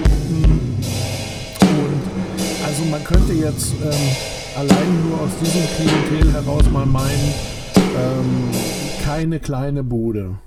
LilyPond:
\new DrumStaff \with { instrumentName = "Drums" } \drummode { \time 4/4 \tempo 4 = 78 <hho bd>8 bd8 hho4 <hho sn>4 hho4 | <hho bd>4 hho4 <hho sn>4 hho8 sn8 | <hho bd>8 bd8 hho4 <hho sn>4 hho4 | }